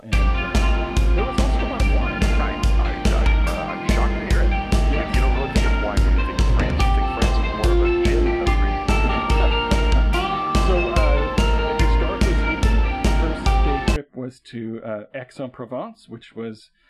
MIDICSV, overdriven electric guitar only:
0, 0, Header, 1, 2, 480
1, 0, Start_track
1, 0, Tempo, 416667
1, 150, Time_signature, 4, 2, 24, 8
1, 16084, End_track
2, 0, Start_track
2, 0, Title_t, "Overdriven electric guitar"
2, 0, Program_c, 0, 29
2, 141, Note_on_c, 0, 53, 69
2, 148, Note_on_c, 0, 60, 77
2, 156, Note_on_c, 0, 65, 75
2, 162, Note_on_c, 0, 67, 73
2, 613, Note_off_c, 0, 53, 0
2, 616, Note_off_c, 0, 60, 0
2, 618, Note_on_c, 0, 53, 53
2, 630, Note_on_c, 0, 60, 51
2, 634, Note_off_c, 0, 65, 0
2, 639, Note_on_c, 0, 65, 60
2, 643, Note_off_c, 0, 67, 0
2, 648, Note_on_c, 0, 67, 58
2, 1101, Note_off_c, 0, 60, 0
2, 1102, Note_off_c, 0, 53, 0
2, 1106, Note_on_c, 0, 53, 52
2, 1115, Note_on_c, 0, 60, 55
2, 1120, Note_off_c, 0, 65, 0
2, 1125, Note_on_c, 0, 65, 56
2, 1129, Note_off_c, 0, 67, 0
2, 1133, Note_on_c, 0, 67, 57
2, 1572, Note_off_c, 0, 53, 0
2, 1583, Note_off_c, 0, 60, 0
2, 1586, Note_on_c, 0, 53, 51
2, 1593, Note_off_c, 0, 65, 0
2, 1596, Note_on_c, 0, 60, 57
2, 1607, Note_on_c, 0, 65, 59
2, 1611, Note_off_c, 0, 67, 0
2, 1615, Note_on_c, 0, 67, 59
2, 2065, Note_off_c, 0, 53, 0
2, 2070, Note_on_c, 0, 43, 72
2, 2074, Note_on_c, 0, 50, 68
2, 2075, Note_off_c, 0, 60, 0
2, 2077, Note_off_c, 0, 65, 0
2, 2079, Note_on_c, 0, 53, 76
2, 2082, Note_on_c, 0, 58, 79
2, 2082, Note_on_c, 0, 62, 67
2, 2084, Note_off_c, 0, 67, 0
2, 2088, Note_on_c, 0, 67, 74
2, 2536, Note_off_c, 0, 53, 0
2, 2549, Note_on_c, 0, 53, 55
2, 2552, Note_off_c, 0, 43, 0
2, 2553, Note_off_c, 0, 58, 0
2, 2554, Note_off_c, 0, 50, 0
2, 2555, Note_off_c, 0, 62, 0
2, 2558, Note_on_c, 0, 58, 56
2, 2569, Note_on_c, 0, 62, 59
2, 2570, Note_off_c, 0, 67, 0
2, 2574, Note_on_c, 0, 67, 58
2, 3016, Note_off_c, 0, 53, 0
2, 3029, Note_on_c, 0, 53, 57
2, 3034, Note_off_c, 0, 58, 0
2, 3034, Note_off_c, 0, 62, 0
2, 3039, Note_on_c, 0, 58, 62
2, 3048, Note_on_c, 0, 62, 58
2, 3053, Note_off_c, 0, 67, 0
2, 3057, Note_on_c, 0, 67, 61
2, 3497, Note_off_c, 0, 53, 0
2, 3511, Note_on_c, 0, 53, 56
2, 3521, Note_off_c, 0, 58, 0
2, 3522, Note_off_c, 0, 62, 0
2, 3525, Note_on_c, 0, 58, 52
2, 3535, Note_on_c, 0, 62, 53
2, 3540, Note_off_c, 0, 67, 0
2, 3545, Note_on_c, 0, 67, 59
2, 3745, Note_off_c, 0, 67, 0
2, 3753, Note_off_c, 0, 53, 0
2, 3756, Note_off_c, 0, 58, 0
2, 3759, Note_on_c, 0, 67, 61
2, 3761, Note_off_c, 0, 62, 0
2, 3766, Note_on_c, 0, 63, 56
2, 3770, Note_on_c, 0, 58, 49
2, 3776, Note_on_c, 0, 55, 51
2, 3781, Note_on_c, 0, 51, 51
2, 4454, Note_off_c, 0, 55, 0
2, 4468, Note_on_c, 0, 55, 61
2, 4474, Note_off_c, 0, 58, 0
2, 4476, Note_off_c, 0, 63, 0
2, 4478, Note_off_c, 0, 67, 0
2, 4478, Note_on_c, 0, 58, 53
2, 4489, Note_off_c, 0, 51, 0
2, 4490, Note_on_c, 0, 63, 58
2, 4499, Note_on_c, 0, 67, 58
2, 4939, Note_off_c, 0, 55, 0
2, 4953, Note_on_c, 0, 55, 56
2, 4958, Note_off_c, 0, 63, 0
2, 4960, Note_off_c, 0, 58, 0
2, 4965, Note_on_c, 0, 58, 55
2, 4968, Note_off_c, 0, 67, 0
2, 4972, Note_on_c, 0, 63, 60
2, 4982, Note_on_c, 0, 67, 60
2, 5412, Note_off_c, 0, 55, 0
2, 5426, Note_on_c, 0, 55, 58
2, 5434, Note_off_c, 0, 63, 0
2, 5435, Note_off_c, 0, 58, 0
2, 5440, Note_on_c, 0, 58, 58
2, 5443, Note_off_c, 0, 67, 0
2, 5448, Note_on_c, 0, 63, 61
2, 5457, Note_on_c, 0, 67, 65
2, 5912, Note_off_c, 0, 55, 0
2, 5916, Note_on_c, 0, 46, 76
2, 5919, Note_off_c, 0, 58, 0
2, 5919, Note_on_c, 0, 50, 70
2, 5922, Note_off_c, 0, 63, 0
2, 5924, Note_on_c, 0, 53, 73
2, 5927, Note_off_c, 0, 67, 0
2, 5927, Note_on_c, 0, 60, 84
2, 5928, Note_on_c, 0, 62, 80
2, 5936, Note_on_c, 0, 70, 85
2, 6389, Note_off_c, 0, 53, 0
2, 6393, Note_on_c, 0, 53, 56
2, 6397, Note_off_c, 0, 46, 0
2, 6398, Note_off_c, 0, 50, 0
2, 6402, Note_off_c, 0, 60, 0
2, 6403, Note_off_c, 0, 62, 0
2, 6406, Note_off_c, 0, 70, 0
2, 6406, Note_on_c, 0, 60, 51
2, 6415, Note_on_c, 0, 62, 63
2, 6424, Note_on_c, 0, 70, 65
2, 6870, Note_off_c, 0, 53, 0
2, 6874, Note_on_c, 0, 53, 64
2, 6878, Note_off_c, 0, 62, 0
2, 6879, Note_off_c, 0, 60, 0
2, 6884, Note_on_c, 0, 60, 59
2, 6890, Note_off_c, 0, 70, 0
2, 6892, Note_on_c, 0, 62, 58
2, 6903, Note_on_c, 0, 70, 57
2, 7344, Note_off_c, 0, 53, 0
2, 7348, Note_on_c, 0, 53, 61
2, 7353, Note_off_c, 0, 62, 0
2, 7354, Note_off_c, 0, 60, 0
2, 7359, Note_on_c, 0, 60, 57
2, 7363, Note_off_c, 0, 70, 0
2, 7367, Note_on_c, 0, 62, 55
2, 7377, Note_on_c, 0, 70, 63
2, 7831, Note_off_c, 0, 53, 0
2, 7831, Note_off_c, 0, 60, 0
2, 7836, Note_on_c, 0, 53, 71
2, 7841, Note_off_c, 0, 62, 0
2, 7845, Note_on_c, 0, 60, 70
2, 7847, Note_off_c, 0, 70, 0
2, 7850, Note_on_c, 0, 65, 66
2, 7855, Note_on_c, 0, 67, 68
2, 8053, Note_off_c, 0, 67, 0
2, 8066, Note_off_c, 0, 65, 0
2, 8066, Note_on_c, 0, 67, 47
2, 8076, Note_off_c, 0, 53, 0
2, 8080, Note_on_c, 0, 65, 40
2, 8081, Note_off_c, 0, 60, 0
2, 8097, Note_on_c, 0, 60, 36
2, 8302, Note_off_c, 0, 60, 0
2, 8306, Note_on_c, 0, 53, 70
2, 8311, Note_off_c, 0, 65, 0
2, 8311, Note_off_c, 0, 67, 0
2, 8316, Note_on_c, 0, 60, 78
2, 8324, Note_on_c, 0, 65, 72
2, 8325, Note_on_c, 0, 67, 84
2, 8526, Note_off_c, 0, 67, 0
2, 8539, Note_on_c, 0, 67, 53
2, 8543, Note_off_c, 0, 65, 0
2, 8551, Note_off_c, 0, 53, 0
2, 8556, Note_off_c, 0, 60, 0
2, 8557, Note_on_c, 0, 65, 43
2, 8569, Note_on_c, 0, 60, 41
2, 8771, Note_off_c, 0, 60, 0
2, 8774, Note_on_c, 0, 53, 53
2, 8781, Note_off_c, 0, 65, 0
2, 8785, Note_on_c, 0, 60, 51
2, 8787, Note_off_c, 0, 67, 0
2, 8795, Note_on_c, 0, 65, 60
2, 8805, Note_on_c, 0, 67, 56
2, 9002, Note_off_c, 0, 67, 0
2, 9016, Note_on_c, 0, 67, 46
2, 9021, Note_off_c, 0, 65, 0
2, 9025, Note_off_c, 0, 53, 0
2, 9030, Note_off_c, 0, 60, 0
2, 9035, Note_on_c, 0, 65, 43
2, 9047, Note_on_c, 0, 60, 42
2, 9261, Note_off_c, 0, 60, 0
2, 9266, Note_off_c, 0, 67, 0
2, 9268, Note_on_c, 0, 53, 68
2, 9269, Note_off_c, 0, 65, 0
2, 9275, Note_on_c, 0, 60, 65
2, 9283, Note_on_c, 0, 65, 73
2, 9288, Note_on_c, 0, 67, 70
2, 9493, Note_off_c, 0, 67, 0
2, 9507, Note_on_c, 0, 67, 46
2, 9511, Note_off_c, 0, 53, 0
2, 9511, Note_off_c, 0, 65, 0
2, 9514, Note_off_c, 0, 60, 0
2, 9524, Note_on_c, 0, 65, 49
2, 9533, Note_on_c, 0, 60, 40
2, 9749, Note_on_c, 0, 43, 64
2, 9751, Note_off_c, 0, 67, 0
2, 9757, Note_on_c, 0, 50, 70
2, 9758, Note_off_c, 0, 60, 0
2, 9759, Note_off_c, 0, 65, 0
2, 9762, Note_on_c, 0, 53, 71
2, 9763, Note_on_c, 0, 58, 70
2, 9768, Note_on_c, 0, 62, 75
2, 9769, Note_on_c, 0, 67, 74
2, 9980, Note_off_c, 0, 67, 0
2, 9990, Note_off_c, 0, 62, 0
2, 9991, Note_off_c, 0, 43, 0
2, 9994, Note_on_c, 0, 67, 47
2, 9996, Note_off_c, 0, 50, 0
2, 9998, Note_off_c, 0, 53, 0
2, 9998, Note_off_c, 0, 58, 0
2, 10004, Note_on_c, 0, 62, 44
2, 10012, Note_on_c, 0, 58, 38
2, 10023, Note_on_c, 0, 53, 39
2, 10227, Note_off_c, 0, 53, 0
2, 10230, Note_off_c, 0, 58, 0
2, 10232, Note_off_c, 0, 62, 0
2, 10232, Note_on_c, 0, 43, 76
2, 10234, Note_off_c, 0, 67, 0
2, 10236, Note_on_c, 0, 50, 66
2, 10241, Note_on_c, 0, 53, 69
2, 10243, Note_on_c, 0, 58, 80
2, 10246, Note_on_c, 0, 62, 72
2, 10249, Note_on_c, 0, 67, 79
2, 10462, Note_off_c, 0, 67, 0
2, 10470, Note_off_c, 0, 62, 0
2, 10473, Note_off_c, 0, 43, 0
2, 10474, Note_off_c, 0, 50, 0
2, 10476, Note_on_c, 0, 67, 47
2, 10477, Note_off_c, 0, 53, 0
2, 10478, Note_off_c, 0, 58, 0
2, 10483, Note_on_c, 0, 62, 47
2, 10496, Note_on_c, 0, 58, 44
2, 10508, Note_on_c, 0, 53, 37
2, 10691, Note_off_c, 0, 53, 0
2, 10704, Note_off_c, 0, 58, 0
2, 10705, Note_on_c, 0, 53, 51
2, 10714, Note_off_c, 0, 62, 0
2, 10714, Note_off_c, 0, 67, 0
2, 10718, Note_on_c, 0, 58, 56
2, 10728, Note_on_c, 0, 62, 55
2, 10736, Note_on_c, 0, 67, 55
2, 10929, Note_off_c, 0, 67, 0
2, 10937, Note_off_c, 0, 62, 0
2, 10943, Note_on_c, 0, 67, 47
2, 10945, Note_off_c, 0, 58, 0
2, 10949, Note_off_c, 0, 53, 0
2, 10950, Note_on_c, 0, 62, 44
2, 10959, Note_on_c, 0, 58, 41
2, 10970, Note_on_c, 0, 53, 42
2, 11180, Note_off_c, 0, 53, 0
2, 11183, Note_off_c, 0, 58, 0
2, 11183, Note_on_c, 0, 43, 57
2, 11187, Note_off_c, 0, 67, 0
2, 11189, Note_off_c, 0, 62, 0
2, 11191, Note_on_c, 0, 50, 76
2, 11193, Note_on_c, 0, 53, 68
2, 11197, Note_on_c, 0, 58, 76
2, 11202, Note_on_c, 0, 62, 75
2, 11205, Note_on_c, 0, 67, 73
2, 11407, Note_off_c, 0, 67, 0
2, 11421, Note_on_c, 0, 67, 41
2, 11427, Note_off_c, 0, 43, 0
2, 11431, Note_off_c, 0, 50, 0
2, 11433, Note_off_c, 0, 53, 0
2, 11434, Note_off_c, 0, 58, 0
2, 11436, Note_off_c, 0, 62, 0
2, 11441, Note_on_c, 0, 63, 40
2, 11453, Note_on_c, 0, 58, 40
2, 11654, Note_off_c, 0, 58, 0
2, 11658, Note_on_c, 0, 51, 70
2, 11666, Note_off_c, 0, 63, 0
2, 11666, Note_off_c, 0, 67, 0
2, 11667, Note_on_c, 0, 55, 70
2, 11668, Note_on_c, 0, 58, 74
2, 11679, Note_on_c, 0, 67, 80
2, 11680, Note_on_c, 0, 63, 73
2, 11894, Note_off_c, 0, 67, 0
2, 11905, Note_off_c, 0, 51, 0
2, 11907, Note_off_c, 0, 63, 0
2, 11908, Note_on_c, 0, 67, 43
2, 11909, Note_off_c, 0, 55, 0
2, 11909, Note_off_c, 0, 58, 0
2, 11921, Note_on_c, 0, 63, 40
2, 11938, Note_on_c, 0, 58, 33
2, 12139, Note_off_c, 0, 58, 0
2, 12146, Note_off_c, 0, 63, 0
2, 12147, Note_on_c, 0, 51, 74
2, 12149, Note_off_c, 0, 67, 0
2, 12151, Note_on_c, 0, 55, 74
2, 12153, Note_on_c, 0, 58, 85
2, 12160, Note_on_c, 0, 63, 74
2, 12162, Note_on_c, 0, 67, 75
2, 12366, Note_off_c, 0, 67, 0
2, 12379, Note_on_c, 0, 67, 51
2, 12385, Note_off_c, 0, 63, 0
2, 12389, Note_off_c, 0, 51, 0
2, 12391, Note_off_c, 0, 55, 0
2, 12391, Note_off_c, 0, 58, 0
2, 12399, Note_on_c, 0, 63, 48
2, 12407, Note_on_c, 0, 58, 43
2, 12620, Note_off_c, 0, 58, 0
2, 12622, Note_on_c, 0, 55, 54
2, 12625, Note_off_c, 0, 67, 0
2, 12628, Note_off_c, 0, 63, 0
2, 12634, Note_on_c, 0, 58, 55
2, 12641, Note_on_c, 0, 63, 61
2, 12648, Note_on_c, 0, 67, 55
2, 12853, Note_off_c, 0, 67, 0
2, 12866, Note_off_c, 0, 55, 0
2, 12867, Note_on_c, 0, 67, 50
2, 12868, Note_off_c, 0, 63, 0
2, 12872, Note_off_c, 0, 58, 0
2, 12882, Note_on_c, 0, 63, 44
2, 12893, Note_on_c, 0, 58, 41
2, 13094, Note_off_c, 0, 58, 0
2, 13100, Note_on_c, 0, 51, 70
2, 13103, Note_off_c, 0, 63, 0
2, 13107, Note_on_c, 0, 55, 66
2, 13108, Note_off_c, 0, 67, 0
2, 13108, Note_on_c, 0, 58, 74
2, 13117, Note_on_c, 0, 63, 76
2, 13121, Note_on_c, 0, 67, 66
2, 13323, Note_off_c, 0, 67, 0
2, 13336, Note_on_c, 0, 67, 45
2, 13337, Note_off_c, 0, 63, 0
2, 13345, Note_off_c, 0, 51, 0
2, 13348, Note_off_c, 0, 55, 0
2, 13349, Note_off_c, 0, 58, 0
2, 13351, Note_on_c, 0, 63, 39
2, 13362, Note_on_c, 0, 58, 35
2, 13579, Note_on_c, 0, 46, 68
2, 13583, Note_off_c, 0, 67, 0
2, 13585, Note_on_c, 0, 50, 71
2, 13588, Note_off_c, 0, 58, 0
2, 13589, Note_on_c, 0, 53, 68
2, 13590, Note_off_c, 0, 63, 0
2, 13593, Note_on_c, 0, 60, 74
2, 13598, Note_on_c, 0, 62, 72
2, 13598, Note_on_c, 0, 70, 80
2, 13813, Note_off_c, 0, 70, 0
2, 13824, Note_off_c, 0, 46, 0
2, 13825, Note_off_c, 0, 62, 0
2, 13827, Note_off_c, 0, 50, 0
2, 13827, Note_on_c, 0, 70, 50
2, 13829, Note_off_c, 0, 53, 0
2, 13831, Note_off_c, 0, 60, 0
2, 13839, Note_on_c, 0, 62, 43
2, 13849, Note_on_c, 0, 60, 40
2, 13858, Note_on_c, 0, 53, 39
2, 14064, Note_off_c, 0, 53, 0
2, 14067, Note_off_c, 0, 60, 0
2, 14067, Note_on_c, 0, 46, 79
2, 14068, Note_off_c, 0, 70, 0
2, 14072, Note_on_c, 0, 50, 81
2, 14074, Note_off_c, 0, 62, 0
2, 14078, Note_on_c, 0, 53, 89
2, 14081, Note_on_c, 0, 60, 85
2, 14087, Note_on_c, 0, 62, 94
2, 14090, Note_on_c, 0, 70, 94
2, 14287, Note_off_c, 0, 70, 0
2, 14298, Note_off_c, 0, 62, 0
2, 14301, Note_on_c, 0, 70, 55
2, 14305, Note_off_c, 0, 60, 0
2, 14308, Note_off_c, 0, 46, 0
2, 14310, Note_off_c, 0, 50, 0
2, 14312, Note_on_c, 0, 62, 47
2, 14313, Note_off_c, 0, 53, 0
2, 14318, Note_on_c, 0, 60, 43
2, 14326, Note_on_c, 0, 53, 44
2, 14522, Note_off_c, 0, 53, 0
2, 14535, Note_off_c, 0, 60, 0
2, 14536, Note_on_c, 0, 53, 54
2, 14545, Note_off_c, 0, 70, 0
2, 14547, Note_off_c, 0, 62, 0
2, 14549, Note_on_c, 0, 60, 60
2, 14560, Note_on_c, 0, 62, 65
2, 14564, Note_on_c, 0, 70, 63
2, 14768, Note_off_c, 0, 70, 0
2, 14782, Note_off_c, 0, 53, 0
2, 14782, Note_on_c, 0, 70, 48
2, 14786, Note_off_c, 0, 62, 0
2, 14789, Note_off_c, 0, 60, 0
2, 14800, Note_on_c, 0, 62, 45
2, 14808, Note_on_c, 0, 60, 52
2, 14814, Note_on_c, 0, 53, 47
2, 15021, Note_off_c, 0, 53, 0
2, 15025, Note_off_c, 0, 70, 0
2, 15026, Note_on_c, 0, 46, 72
2, 15028, Note_off_c, 0, 60, 0
2, 15030, Note_off_c, 0, 62, 0
2, 15030, Note_on_c, 0, 50, 76
2, 15035, Note_on_c, 0, 53, 76
2, 15042, Note_on_c, 0, 60, 71
2, 15044, Note_on_c, 0, 62, 83
2, 15046, Note_on_c, 0, 70, 81
2, 15245, Note_off_c, 0, 70, 0
2, 15255, Note_off_c, 0, 62, 0
2, 15258, Note_on_c, 0, 70, 48
2, 15265, Note_off_c, 0, 60, 0
2, 15267, Note_off_c, 0, 46, 0
2, 15269, Note_off_c, 0, 50, 0
2, 15269, Note_on_c, 0, 62, 50
2, 15271, Note_off_c, 0, 53, 0
2, 15279, Note_on_c, 0, 60, 46
2, 15290, Note_on_c, 0, 53, 38
2, 15482, Note_off_c, 0, 53, 0
2, 15490, Note_off_c, 0, 60, 0
2, 15496, Note_on_c, 0, 53, 70
2, 15503, Note_off_c, 0, 70, 0
2, 15503, Note_on_c, 0, 60, 74
2, 15508, Note_off_c, 0, 62, 0
2, 15514, Note_on_c, 0, 65, 69
2, 15519, Note_on_c, 0, 67, 71
2, 15722, Note_off_c, 0, 67, 0
2, 15736, Note_on_c, 0, 67, 48
2, 15742, Note_off_c, 0, 53, 0
2, 15742, Note_off_c, 0, 65, 0
2, 15746, Note_off_c, 0, 60, 0
2, 15756, Note_on_c, 0, 65, 41
2, 15766, Note_on_c, 0, 60, 33
2, 15963, Note_off_c, 0, 60, 0
2, 15971, Note_off_c, 0, 65, 0
2, 15971, Note_on_c, 0, 53, 71
2, 15975, Note_off_c, 0, 67, 0
2, 15977, Note_on_c, 0, 60, 70
2, 15985, Note_on_c, 0, 65, 75
2, 15989, Note_on_c, 0, 67, 85
2, 16084, Note_off_c, 0, 53, 0
2, 16084, Note_off_c, 0, 60, 0
2, 16084, Note_off_c, 0, 65, 0
2, 16084, Note_off_c, 0, 67, 0
2, 16084, End_track
0, 0, End_of_file